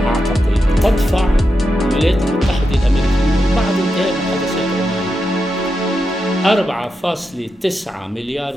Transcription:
Already playing: E1 F#3 G#3 B3 D4 E4 G#4 B4 D5
0.15 G#3 D4 E4 B4 D5, closed hi-hat
0.25 closed hi-hat
0.35 G#3 D4 E4 B4 E5, kick, closed hi-hat
0.56 E1 G#3 D4 E4 B4 E5, kick, closed hi-hat
0.61 closed hi-hat
0.67 G#3 D4 E4 B4 C#5
0.76 F#3 G#3 B3 D4 E4 G#4 B4 D5, kick, closed hi-hat
0.97 G#3 D4 E4 B4 F#5, closed hi-hat
1.06 F#3 G#3 B3 D4 E4 G#4 B4 D5, kick, closed hi-hat
1.18 G#3 D4 E4 B4 C#5, closed hi-hat
1.39 G#3 D4 E4 B4 E5, kick, closed hi-hat
1.49 G#3 D4 E4 B4 D5
1.59 G#3 D4 E4 B4 D5, closed hi-hat
1.79 F#3 G#3 B3 D4 E4 G#4 B4 C#5, closed hi-hat
1.90 F#3 G#3 B3 D4 E4 B4 E5, closed hi-hat
2.01 G#3 D4 E4 B4 E5, kick, closed hi-hat
2.11 G#3 D4 E4 B4 E5
2.21 F#3 G#3 B3 D4 E4 G#4 B4 D5, closed hi-hat
2.27 closed hi-hat
2.39 F#1 F#3 A3 C#4 E4 A4 C#5, kick, snare, impact
2.44 E4 G#5
2.70 F#1 F#3 A3 C#4 E4 A4 C#5, kick, crash
2.75 E4 G#5

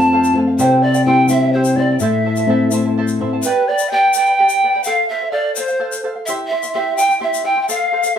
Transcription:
Already playing: F2 A3 C4 F4 A5
0.00 C5 F5, shaker
0.12 A4 C5 F5
0.24 shaker
0.34 A3 C4 F4 A4 C5 F5
0.47 C5 F5
0.59 C3 E4 G4 C5 D5 E5 G5, shaker
0.64 C5
0.82 E4 C5 D5 E5 G5
0.87 D5
0.94 E4 C5 G5, shaker
1.05 G3 C4 E4 G4 C5 E5 G5
1.28 G3 C4 E4 C5 E5 G5, shaker
1.42 E4 C5 G5
1.53 E4 G4 C5 E5 G5
1.65 shaker
1.75 G3 C4 E4 D5 E5 G5
1.79 C5
1.90 E4 C5 G5
1.98 A2 E4 A4 C5 E5, shaker
2.03 A5
2.25 E4 C5 E5 A5
2.36 E4 C5 A5, shaker
2.46 A3 C4 E4 A4 C5 E5 A5
2.71 A3 C4 E4 C5 E5 A5, shaker
2.86 E4 C5 A5
2.98 E4 A4 C5 E5 A5
3.08 shaker
3.20 A3 C4 E4 C5 E5 A5
3.33 E4 C5 A5
3.43 G4 B4 D5 G5, shaker
3.47 B5
3.67 B4 D5 G5
3.71 B5
3.78 B4 D5 B5, shaker
3.88 G4 G5 B5
3.93 B4 D5
4.13 B4 G5, shaker
4.17 D5 B5
4.26 B4 D5 B5, shaker
4.39 G4 B4 D5 G5 B5
4.49 shaker
4.63 B4 D5 G5 B5
4.75 B4 D5 B5
4.84 A4 C5 F5 G5, shaker
4.89 F5
5.09 A4 C5 E5 F5
5.22 C5 F5
5.32 A4 C5 D5 F5
5.55 A4 C5 F5, shaker
5.68 C5 F5, shaker
5.79 A4 C5 F5
5.92 shaker
6.04 A4 C5 F5
6.15 C5 F5
6.25 E4 G4 C5 E5 C6, shaker
6.29 E5
6.48 C5 E5
6.52 E4 E5 C6
6.63 E4 E5 C6, shaker
6.73 E4 G4 C5 E5 F5 C6
6.80 E5
6.96 E4 C5 E5 G5 C6, shaker
7.01 G5
7.09 E4 E5 C6, shaker
7.20 E4 G4 C5 E5 F5 C6
7.26 E5
7.34 shaker
7.44 E4 C5 E5 G5 C6
7.56 E4 E5 C6
7.61 G5
7.69 A4 C5 F5, shaker
7.93 A4 C5 F5
8.03 C5 F5, shaker

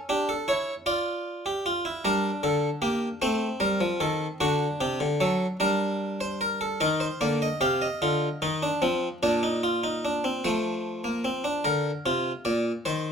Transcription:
0.09 D4 G4
0.29 A4
0.48 E4 C#5
0.86 F4 D5
1.46 G4
1.66 F4
1.85 E4
2.05 G3 D4 A#4
2.43 D3 A4
2.82 A#3 G4
3.22 A3 C4 C5
3.60 G3 A#4
3.81 F3
4.00 D#3 A4
4.40 D3 D4 F#4
4.81 C3 G4
5.00 D3
5.20 F#3 A4
5.60 G3 D4 A#4
6.21 C5
6.41 A#4
6.61 A4
6.80 D#3 D#4 A#4
7.00 C5
7.21 D3 A#3 D5
7.42 D#5
7.61 C3 G4 F5
7.82 D#5
8.02 D3 F4
8.42 D#3 D#4
8.63 D4
8.82 F3 C4
9.23 A#2 D4 D5
9.43 D#4
9.63 F4
9.84 D#4
10.05 D4
10.24 C4
10.44 F3 A3 C5
11.04 A#3
11.24 C4
11.44 D4
11.64 D3 A#4
12.06 C3 F4
12.45 A#2 D5
12.85 D#3 C5

